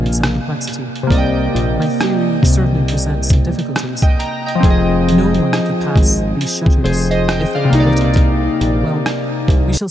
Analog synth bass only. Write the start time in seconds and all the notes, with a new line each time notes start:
Already playing: A#1
1.11 C2
1.55 A#1
2.43 C2
4.63 F1
5.96 G#1
6.84 F1
7.72 C2
8.61 A#1
9.48 C2